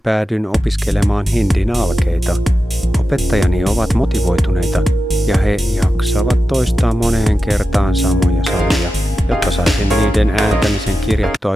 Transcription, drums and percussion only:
0.54 kick loud
0.54 closed hi-hat medium
0.78 open hi-hat loud
0.91 closed hi-hat medium
1.02 kick loud
1.02 closed hi-hat medium
1.26 open hi-hat loud
1.50 kick loud
1.50 closed hi-hat medium
1.74 open hi-hat loud
1.98 kick loud
1.98 closed hi-hat medium
2.22 open hi-hat loud
2.35 closed hi-hat medium
2.46 kick loud
2.46 closed hi-hat medium
2.71 open hi-hat loud
2.83 closed hi-hat medium
2.94 kick loud
2.94 closed hi-hat medium
3.18 open hi-hat loud
3.42 kick loud
3.42 closed hi-hat medium
3.66 kick medium
3.66 open hi-hat loud
3.90 kick loud
3.90 closed hi-hat medium
4.15 open hi-hat loud
4.27 closed hi-hat medium
4.38 kick loud
4.38 closed hi-hat medium
4.63 open hi-hat loud
4.75 closed hi-hat soft
4.86 kick loud
4.86 closed hi-hat medium
5.10 open hi-hat loud
5.34 kick loud
5.34 closed hi-hat medium
5.58 open hi-hat loud
5.82 kick loud
5.82 closed hi-hat medium
6.06 open hi-hat loud
6.19 closed hi-hat soft
6.30 kick loud
6.30 closed hi-hat medium
6.54 open hi-hat loud
6.67 closed hi-hat soft
6.78 kick loud
6.78 closed hi-hat medium
6.91 closed hi-hat soft
7.02 open hi-hat loud
7.26 kick loud
7.26 closed hi-hat medium
7.39 closed hi-hat soft
7.50 kick medium
7.50 open hi-hat loud
7.63 closed hi-hat soft
7.74 kick loud
7.74 closed hi-hat medium
7.98 open hi-hat loud
8.11 closed hi-hat soft
8.22 kick loud
8.22 closed hi-hat medium
8.46 finger snap medium
8.46 open hi-hat loud
8.59 closed hi-hat soft
8.70 kick loud
8.70 snare loud
8.70 closed hi-hat medium
8.94 open hi-hat loud
9.18 kick loud
9.18 closed hi-hat medium
9.42 finger snap medium
9.42 open hi-hat loud
9.66 kick loud
9.66 snare loud
9.66 closed hi-hat medium
9.90 open hi-hat loud
10.03 closed hi-hat soft
10.14 kick loud
10.14 closed hi-hat medium
10.38 finger snap medium
10.38 open hi-hat loud
10.51 closed hi-hat medium
10.62 kick loud
10.62 snare loud
10.62 closed hi-hat medium
10.86 open hi-hat loud
11.10 kick loud
11.10 closed hi-hat medium

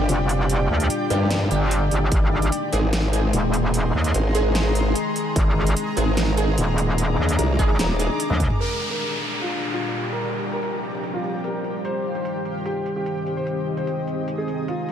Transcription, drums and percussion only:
0.09 closed hi-hat medium
0.29 closed hi-hat medium
0.49 closed hi-hat medium
0.80 closed hi-hat medium
0.90 closed hi-hat medium
1.10 closed hi-hat soft
1.31 snare loud
1.31 closed hi-hat medium
1.51 closed hi-hat medium
1.71 closed hi-hat medium
1.91 closed hi-hat medium
2.12 kick loud
2.12 closed hi-hat medium
2.42 closed hi-hat soft
2.52 closed hi-hat medium
2.73 closed hi-hat soft
2.93 snare loud
2.93 closed hi-hat medium
3.13 closed hi-hat medium
3.33 closed hi-hat medium
3.54 closed hi-hat medium
3.74 closed hi-hat medium
4.04 closed hi-hat medium
4.14 closed hi-hat medium
4.35 closed hi-hat soft
4.55 snare loud
4.55 closed hi-hat medium
4.75 closed hi-hat soft
4.95 closed hi-hat medium
5.16 closed hi-hat soft
5.36 kick loud
5.36 closed hi-hat medium
5.67 closed hi-hat medium
5.77 closed hi-hat medium
5.97 closed hi-hat medium
6.17 snare loud
6.17 closed hi-hat medium
6.37 closed hi-hat medium
6.58 closed hi-hat medium
6.78 closed hi-hat medium
6.98 closed hi-hat medium
7.29 closed hi-hat medium
7.39 closed hi-hat medium
7.59 kick medium
7.59 closed hi-hat medium
7.79 snare loud
7.79 closed hi-hat medium
8.00 closed hi-hat medium
8.20 closed hi-hat medium
8.30 high tom medium
8.40 kick medium
8.40 closed hi-hat medium
8.40 mid tom medium
8.50 mid tom medium
8.60 closed hi-hat medium
8.91 closed hi-hat medium
9.01 closed hi-hat medium
9.21 closed hi-hat soft
9.41 closed hi-hat medium
9.62 closed hi-hat medium
9.82 closed hi-hat medium
10.02 closed hi-hat medium
10.22 closed hi-hat medium
10.53 closed hi-hat medium
10.63 closed hi-hat medium
10.83 closed hi-hat soft
11.04 closed hi-hat medium
11.24 closed hi-hat medium
11.44 closed hi-hat medium
11.64 closed hi-hat medium
11.85 closed hi-hat medium
12.15 closed hi-hat soft
12.25 closed hi-hat medium
12.45 closed hi-hat soft
12.66 closed hi-hat medium
12.86 closed hi-hat medium
13.06 closed hi-hat medium
13.27 closed hi-hat soft
13.47 closed hi-hat medium
13.77 closed hi-hat soft
13.87 closed hi-hat medium
14.08 closed hi-hat soft
14.28 closed hi-hat medium
14.48 closed hi-hat soft
14.68 closed hi-hat medium
14.89 closed hi-hat soft

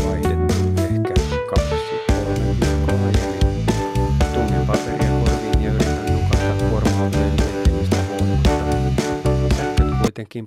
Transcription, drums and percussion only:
0.23 closed hi-hat medium
0.49 snare loud
0.49 closed hi-hat medium
0.76 snare soft
0.76 closed hi-hat medium
1.16 kick loud
1.16 snare medium
1.16 crash medium
1.56 kick loud
1.56 snare loud
1.56 crash medium
2.09 kick loud
2.09 snare loud
2.09 ride medium
2.36 ride medium
2.62 snare loud
2.62 ride medium
2.89 ride medium
3.14 kick loud
3.14 snare loud
3.14 ride medium
3.41 kick loud
3.41 ride medium
3.68 snare loud
3.68 ride medium
3.95 ride medium
4.21 kick loud
4.21 snare loud
4.21 ride medium
4.48 ride medium
4.74 snare loud
4.74 ride medium
5.00 snare soft
5.00 ride medium
5.26 kick medium
5.26 snare loud
5.26 ride medium
5.53 kick loud
5.53 ride medium
5.80 snare loud
5.80 ride medium
6.07 ride medium
6.33 kick loud
6.33 snare loud
6.33 ride medium
6.59 ride medium
6.85 snare loud
6.85 ride medium
7.12 snare soft
7.12 ride medium
7.38 kick loud
7.38 snare loud
7.38 ride medium
7.65 kick loud
7.65 ride medium
7.91 snare loud
7.91 ride medium
8.19 ride medium
8.45 kick loud
8.45 snare loud
8.45 ride medium
8.72 ride medium
8.98 snare loud
8.98 ride medium
9.26 ride medium
9.51 kick medium
9.51 snare loud
9.51 ride medium
9.77 kick loud
9.77 ride medium
10.04 snare loud
10.04 ride medium

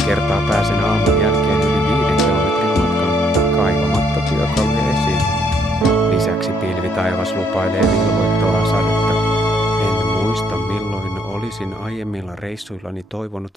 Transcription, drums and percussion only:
0.52 open hi-hat medium
1.06 kick loud
1.06 open hi-hat medium
1.35 open hi-hat soft
1.62 open hi-hat medium
2.18 snare loud
2.18 open hi-hat medium
2.76 kick medium
2.76 open hi-hat medium
3.34 kick medium
3.34 open hi-hat medium
3.95 kick medium
3.95 open hi-hat medium
4.27 snare soft
4.57 snare medium
4.57 open hi-hat medium
5.20 mid tom medium
5.20 open hi-hat medium
5.52 floor tom medium
5.52 open hi-hat soft
5.85 kick loud
5.85 snare medium
7.83 kick loud
7.83 crash medium

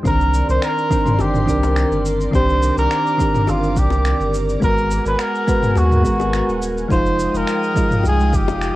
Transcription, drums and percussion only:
0.05 kick loud
0.05 cabasa soft
0.21 cabasa soft
0.34 cabasa medium
0.49 cabasa soft
0.62 finger snap loud
0.62 cabasa soft
0.78 cabasa soft
0.91 kick loud
0.91 cabasa medium
1.06 mid tom medium
1.06 cabasa soft
1.19 high bongo medium
1.19 cabasa soft
1.34 mid tom medium
1.34 cabasa soft
1.48 kick medium
1.48 cabasa medium
1.63 high bongo medium
1.63 cabasa soft
1.76 finger snap loud
1.76 cabasa soft
1.92 cabasa soft
2.06 cabasa medium
2.21 cabasa soft
2.33 kick loud
2.33 cabasa soft
2.49 cabasa soft
2.63 cabasa medium
2.78 cabasa soft
2.91 finger snap loud
2.91 cabasa soft
3.07 cabasa soft
3.19 kick loud
3.19 cabasa medium
3.34 mid tom medium
3.34 cabasa soft
3.47 high bongo medium
3.47 cabasa soft
3.63 cabasa soft
3.76 kick loud
3.76 cabasa medium
3.90 high bongo medium
3.90 cabasa soft
4.05 finger snap loud
4.05 cabasa soft
4.21 cabasa soft
4.34 cabasa medium
4.49 cabasa soft
4.62 kick loud
4.62 cabasa soft
4.78 cabasa soft
4.91 cabasa medium
5.06 cabasa soft
5.19 finger snap loud
5.19 cabasa soft
5.35 cabasa soft
5.48 kick loud
5.48 cabasa medium
5.63 mid tom medium
5.63 cabasa soft
5.76 high bongo medium
5.76 cabasa soft
5.91 mid tom medium
5.91 cabasa soft
6.05 kick medium
6.05 cabasa medium
6.20 high bongo medium
6.20 cabasa soft
6.33 finger snap loud
6.33 cabasa soft
6.49 cabasa soft
6.62 cabasa medium
6.78 cabasa soft
6.91 kick loud
6.91 cabasa soft
7.06 cabasa soft
7.20 cabasa medium
7.35 cabasa soft
7.47 finger snap loud
7.47 cabasa soft
7.63 cabasa soft
7.76 kick loud
7.76 cabasa medium
7.91 mid tom medium
7.91 cabasa soft
8.03 high bongo medium
8.03 cabasa soft
8.20 cabasa soft
8.33 kick loud
8.33 cabasa medium
8.48 high bongo medium
8.48 cabasa soft
8.62 finger snap medium
8.62 cabasa soft

